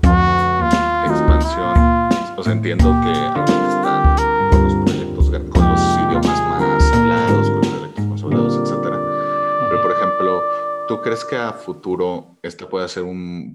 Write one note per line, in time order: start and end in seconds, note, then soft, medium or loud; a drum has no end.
0.03 0.59 F2 loud
0.03 0.63 F#4 loud
0.03 kick loud
0.03 closed hi-hat medium
0.38 shaker soft
0.60 1.15 D#2 medium
0.60 1.11 F4 loud
0.71 snare loud
0.71 closed hi-hat medium
1.06 1.33 D#3 medium
1.06 1.33 F#3 medium
1.06 1.33 A3 medium
1.06 1.34 C4 medium
1.06 1.34 F4 medium
1.06 shaker medium
1.10 1.43 D#4 medium
1.28 kick medium
1.41 2.42 F4 medium
1.41 closed hi-hat medium
1.63 1.73 A#2 soft
1.75 2.03 A#2 medium
1.75 kick medium
1.75 shaker medium
2.11 snare loud
2.11 closed hi-hat medium
2.45 2.73 A2 medium
2.45 shaker soft
2.79 3.24 A#2 loud
2.79 3.37 G4 medium
2.79 kick medium
2.79 closed hi-hat medium
3.14 closed hi-hat soft
3.14 shaker soft
3.36 3.91 D3 medium
3.36 3.86 F4 medium
3.47 4.46 D3 medium
3.47 4.46 G3 medium
3.47 4.47 C4 medium
3.47 4.47 F4 medium
3.47 4.47 A#4 medium
3.47 snare loud
3.47 closed hi-hat medium
3.83 4.20 G4 loud
3.83 shaker soft
4.04 kick medium
4.17 4.87 A#4 medium
4.17 closed hi-hat medium
4.40 4.49 G2 soft
4.50 4.80 G2 medium
4.50 5.49 D3 medium
4.50 5.50 G3 medium
4.50 5.50 C4 medium
4.50 5.50 F4 medium
4.50 5.51 A#4 medium
4.50 kick medium
4.50 closed hi-hat soft
4.50 shaker soft
4.87 snare loud
4.87 closed hi-hat medium
5.20 kick medium
5.20 shaker soft
5.54 6.00 F2 loud
5.54 6.53 C3 medium
5.54 6.53 F3 medium
5.54 6.54 G#3 medium
5.54 6.54 A#3 medium
5.54 6.54 D#4 medium
5.54 kick medium
5.54 closed hi-hat medium
5.59 6.10 G4 loud
5.90 closed hi-hat soft
5.90 shaker soft
6.12 6.67 D#2 medium
6.12 6.19 F4 medium
6.23 snare loud
6.23 closed hi-hat medium
6.27 6.58 G#4 medium
6.57 6.85 D3 medium
6.57 6.85 G3 medium
6.57 6.85 C4 medium
6.57 6.86 F4 medium
6.57 6.86 A#4 medium
6.57 7.94 A#4 loud
6.57 shaker soft
6.80 kick medium
6.93 7.11 A#2 loud
6.93 closed hi-hat medium
7.16 7.25 G#2 soft
7.16 snare soft
7.27 7.56 G#2 medium
7.27 7.70 D3 medium
7.27 7.71 G3 medium
7.27 7.71 C4 medium
7.27 7.71 F4 medium
7.27 7.72 A#4 medium
7.27 closed hi-hat soft
7.27 shaker soft
7.63 snare loud
7.63 closed hi-hat medium
7.97 8.25 G#2 medium
7.97 shaker soft
8.27 11.79 D3 medium
8.27 11.82 G3 medium
8.32 11.83 A#2 medium
8.32 11.84 C4 medium
8.32 11.86 F4 medium
8.32 11.83 D5 medium
8.37 11.89 A#4 medium